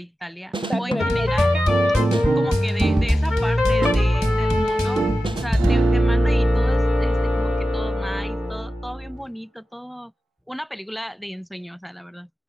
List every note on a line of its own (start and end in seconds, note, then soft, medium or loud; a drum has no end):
0.53 snare medium
0.62 snare medium
0.72 high tom medium
0.91 mid tom medium
1.00 1.25 A#4 medium
1.00 floor tom medium
1.10 1.37 A#1 medium
1.10 kick soft
1.10 ride medium
1.27 1.38 C5 medium
1.38 1.66 F2 medium
1.38 1.54 D5 loud
1.38 kick soft
1.38 hi-hat pedal medium
1.38 ride medium
1.54 1.65 D#5 loud
1.66 1.94 G2 medium
1.66 1.82 F3 medium
1.66 1.82 A#3 soft
1.66 1.82 C4 soft
1.66 1.83 A4 medium
1.66 1.95 D5 medium
1.66 kick soft
1.66 ride medium
1.94 2.22 A2 medium
1.94 2.11 F3 medium
1.94 2.10 A#3 soft
1.94 2.11 C4 soft
1.94 2.11 A4 medium
1.94 2.02 C5 medium
1.94 kick soft
1.94 hi-hat pedal medium
1.94 ride medium
2.11 2.65 A#4 medium
2.11 snare medium
2.11 ride medium
2.24 2.51 C3 medium
2.24 2.40 D#3 medium
2.24 2.40 C4 medium
2.24 2.40 D4 medium
2.24 2.40 A#4 medium
2.51 2.79 G2 medium
2.51 kick soft
2.51 hi-hat pedal medium
2.51 ride medium
2.68 ride soft
2.79 3.08 F2 medium
2.79 2.96 D#3 medium
2.79 2.95 A3 medium
2.79 2.96 D4 medium
2.79 2.96 G4 medium
2.79 kick soft
2.79 ride medium
2.97 kick soft
3.08 3.36 D2 medium
3.08 kick soft
3.08 hi-hat pedal medium
3.08 ride medium
3.25 ride soft
3.30 3.54 A#4 medium
3.37 3.64 A#1 medium
3.37 kick soft
3.37 ride medium
3.58 3.82 C5 medium
3.65 3.92 A1 medium
3.65 kick soft
3.65 hi-hat pedal soft
3.65 ride medium
3.81 3.92 F3 medium
3.81 3.92 A#3 medium
3.81 3.92 D4 medium
3.81 3.92 A4 medium
3.81 3.89 D5 loud
3.81 snare soft
3.93 4.21 A#1 medium
3.93 kick soft
3.93 ride medium
3.98 5.33 A4 medium
4.22 4.49 A1 medium
4.22 kick soft
4.22 hi-hat pedal medium
4.22 ride medium
4.50 4.66 F1 medium
4.50 kick soft
4.50 ride medium
4.68 ride soft
4.79 5.06 G1 medium
4.79 kick soft
4.79 hi-hat pedal medium
4.79 ride medium
4.96 5.06 F3 medium
4.96 5.06 A#3 medium
4.96 5.06 D4 medium
4.96 5.06 A4 medium
4.96 ride soft
5.07 5.34 A1 medium
5.24 snare medium
5.36 5.63 C2 medium
5.36 snare soft
5.36 hi-hat pedal medium
5.53 kick medium
5.53 crash medium
5.59 9.12 A#2 medium
5.59 9.15 F3 medium
5.64 9.13 A#1 loud
5.64 8.67 F3 medium
5.64 9.18 C4 medium
5.64 8.67 D4 medium
5.64 9.20 D4 medium
5.64 8.67 A4 medium
5.64 8.66 A#4 medium
5.64 kick medium
5.64 crash medium
5.71 9.24 F4 medium
5.81 cymbal swell soft